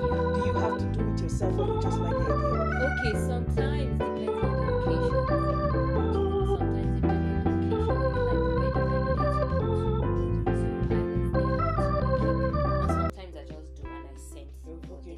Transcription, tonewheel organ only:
Already playing: B4
1.58 G#4
1.68 A4
2.11 C5
2.30 D5
2.54 E5
2.72 F#5
4.27 A4
4.44 C5
4.68 B4
5.10 C5
5.28 D5
5.52 D5
5.70 C5
5.96 A4
6.15 G4
7.71 A4
7.90 C5
8.14 B4
8.57 C5
8.74 C5
9.17 D5
9.42 C5
9.60 A4
11.34 C5
11.59 E5
11.77 D5
12.02 C5
12.53 D5
12.89 E5

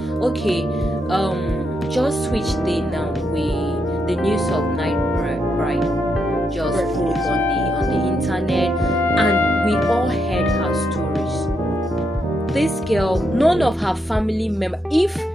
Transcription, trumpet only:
0.09 C5
0.40 D5
1.01 C5
1.65 A#4
1.96 G4
2.91 F4
3.22 A#4
3.53 G#4
3.84 A#4
4.16 C5
4.77 A#4
5.39 G#4
5.69 F4
6.31 C5
6.63 D5
6.95 G5
8.48 F5
9.72 D5
10.33 D#5
10.64 C5
10.96 G4
11.57 G#4
11.89 F4
12.22 D#4

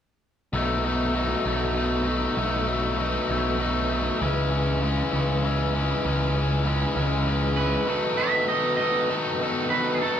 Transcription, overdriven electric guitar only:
0.53 B2 F#3 A3 D#4
0.83 F#3 A3 D#4
1.14 B2 F#3 A3 D#4
1.44 F#3 A3 D#4
1.74 B2 F#3 A3 D#4
2.05 F#3 A3 D#4
2.36 B2 F#3 A3 D#4
2.66 F#3 A3 D#4
2.97 B2 F#3 A3 D#4
3.28 F#3 A3 D#4
3.58 B2 F#3 A3 D#4
3.89 F#3 A3 D#4
4.20 C#3 E3 G#3 C#4
4.51 E3 G#3 C#4
4.81 C#3 E3 G#3 C#4
5.12 E3 G#3 C#4
5.43 C#3 E3 G#3 C#4
5.74 E3 G#3 C#4
6.04 C#3 E3 G#3 C#4
6.35 E3 G#3 C#4
6.65 C#3 E3 G#3 C#4
6.95 E3 G#3 C#4
7.26 C#3 E3 G#3 C#4
7.57 E3 G#3 C#4
7.87 B2 D#3 F#3 B3 D#4 A4
8.17 B2 D#3 F#3 B3 D#4 A4
8.48 B2 D#3 F#3 B3 D#4 A4
8.79 B2 D#3 F#3 B3 D#4 A4
9.09 B2 D#3 F#3 B3 D#4 A4
9.40 B2 D#3 F#3 B3 D#4 A4
9.70 B2 D#3 F#3 B3 D#4 A4
10.01 B2 D#3 F#3 B3 D#4 A4

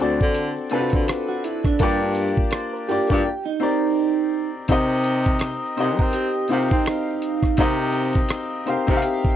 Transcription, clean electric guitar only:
0.72 B4
1.08 A4
1.29 F#4
1.44 E4
1.65 D4
2.52 C5
2.73 A#4
2.89 G4
3.10 F4
3.25 G4
3.45 D#4
5.78 C5
5.99 A#4
6.14 G4
6.50 F4
6.71 D#4
8.68 C5
8.88 A#4
9.04 G4

